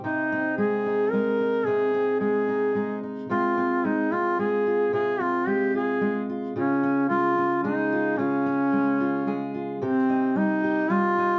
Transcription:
<<
  \new Staff \with { instrumentName = "Duduk" } { \time 3/4 \key aes \major \tempo 4 = 110 ees'4 aes'4 bes'4 | aes'4 aes'4. r8 | f'4 ees'8 f'8 aes'4 | aes'8 f'8 g'8 aes'4 r8 |
des'4 f'4 ees'4 | des'2~ des'8 r8 | c'4 ees'4 f'4 | }
  \new Staff \with { instrumentName = "Steel-string acoustic guitar" } { \time 3/4 \key aes \major << { ees'8 c'4 ees'8 ees'8 ees'8 | ees'8 c'4 ees'8 ees'8 ees'8 | <aes c'>8 c'4 c'8 f'8 f'8 | f'8 c'4 f'8 f'8 f'8 |
f'8 des'4 des'8 aes'8 f'8 | f'8 des'4 f'8 aes'8 f'8 | g'8 ees'4 g'8 ees'8 ees'8 | } \\ { c4 aes4 aes4 | c4 aes4 aes4 | c4 aes4 aes4 | c4 aes4 aes4 |
des4 aes4 aes4 | des4 aes4 aes4 | c4 g4 g4 | } >> }
>>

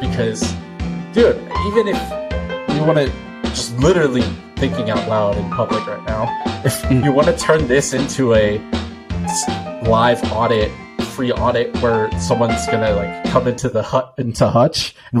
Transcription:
<<
  \new Staff \with { instrumentName = "Upright piano" } { \time 4/4 \key c \mixolydian \tempo 4 = 159 g'4. r2 r8 | <b'' c'''>8 c'''8 g''8 ees''8 c''8 c''8 g'8 <b' c''>8~ | <b' c''>4. r2 r8 | r8 <d'' ees''>8 f''8 bes''4 ees'''8 <bes'' d'''>4 |
r8 <aes'' a''>8 <fis'' g''>8 e''8 e''8 g''4 c'''8~ | c'''2~ c'''8 r4. | r8 <aes'' a''>8 <fis'' g''>8 ees''8 ees''8 g''4 c'''8~ | c'''2~ c'''8 r4 <aes'' a''>8~ |
<aes'' a''>8 g''8 f''8 <a' f''>2 r8 | }
  \new Staff \with { instrumentName = "Steel-string acoustic guitar" } { \time 4/4 \key c \mixolydian <g, d f b d' g'>8 <f b d' g'>8 <f b d' g'>8 <f b d' g'>8 <g, d f b d' g'>8 <f b d' g'>8 <f b g'>8 <f b d' g'>8 | <f c' ees' a'>8 <c' ees' a'>8 <f c' a'>8 <c' ees' a'>8 <f c' ees' a'>8 <c' ees' a'>8 <f c' ees' a'>8 <c' ees' a'>8 | <c g bes e' g'>8 <bes e' g'>8 <g bes e' g'>8 <bes e' g'>8 <c g bes e' g'>8 <bes e' g'>8 <g bes e' g'>8 <bes e' g'>8 | <g, d f b d' g'>8 <f b d' g'>8 <f b d' g'>8 <f b d' g'>8 <g, d f b d' g'>8 <f b d' g'>8 <f b d' g'>8 <f b d' g'>8 |
<c g bes e' g'>8 <bes e' g'>8 <g e' g'>8 <bes e' g'>8 <c g bes e' g'>8 <bes e' g'>8 <g bes e' g'>8 <bes e' g'>8 | <c g bes e' g'>8 <bes e' g'>8 <g bes e' g'>8 <bes e' g'>8 <c g bes e' g'>8 <bes e' g'>8 <g bes e' g'>8 <bes e' g'>8 | <f c' ees' a'>8 <c' ees' a'>8 <f c' ees' a'>8 <c' ees' a'>8 <f c' ees' a'>8 <c' ees' a'>8 <f c' ees' a'>8 <c' ees' a'>8 | <c g bes e' g'>8 <bes e' g'>8 <g bes e' g'>8 <bes e' g'>8 <c g bes e' g'>8 <bes e' g'>8 <g bes e' g'>8 <bes e' g'>8 |
<f c' ees' a'>8 <c' ees' a'>8 <f c' ees' a'>8 <c' ees' a'>8 <f c' ees' a'>8 <c' ees' a'>8 <f c' ees' a'>8 <c' ees' a'>8 | }
  \new Staff \with { instrumentName = "Upright bass" } { \clef bass \time 4/4 \key c \mixolydian g,8 r8 f,8 r4. d,8 r8 | f,8 r8 c,8 r8 ees,8 r8 bes,,8 r8 | c,8 r8 d,8 r8 e,8 r8 f,8 r8 | g,8 r8 a,8 r8 b,8 r8 d8 r8 |
c8 r8 g,8 r8 e,8 r8 d,8 r8 | c,8 r8 bes,,8 r8 c,8 r8 e,8 r8 | f,8 r8 g,8 r8 a,8 r8 f,8 r8 | c8 r8 bes,8 r8 g,8 r8 e,8 r8 |
f,8 r8 ees,8 r8 d,8 r8 c,8 r8 | }
  \new DrumStaff \with { instrumentName = "Drums" } \drummode { \time 4/4 <hho bd>4 <hho sn>4 <hho bd>4 <hho sn>4 | <hho bd>4 <hho sn>4 <hho bd>4 <hho sn>4 | <hho bd>4 <hho sn>4 <hho bd>4 <hho sn>4 | <hho bd>4 <hho sn>4 <hho bd>4 <hho sn>4 |
<hho bd>4 <hho sn>4 <hho bd>4 <hho sn>4 | <hho bd>4 <hho sn>4 <hho bd>4 <hho sn>4 | <hho bd>4 <hho sn>4 <hho bd>4 <hho sn>4 | <hho bd>4 <hho sn>4 <hho bd>4 <hho sn>4 |
<hho bd>4 <hho sn>4 <hho bd>4 <hho sn>4 | }
>>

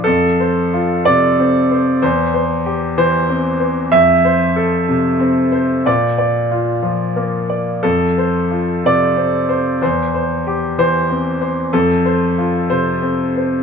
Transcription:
\new Staff \with { instrumentName = "Grand piano" } { \time 6/8 \key f \major \tempo 4. = 62 << { a'4. d''4. | c''4. c''4. | e''2. | d''4. r4. |
a'4. d''4. | c''4. c''4. | a'4. c''4. | } \\ { f,8 c''8 f'8 c8 c'8 c''8 | e,8 c''8 g'8 e8 c'8 c''8 | f,8 c''8 a'8 c8 c'8 c''8 | bes,8 d''8 f'8 f8 bes8 d''8 |
f,8 c''8 f'8 c8 c'8 c''8 | e,8 c''8 g'8 e8 c'8 c''8 | f,8 c''8 f'8 c8 c'8 c''8 | } >> }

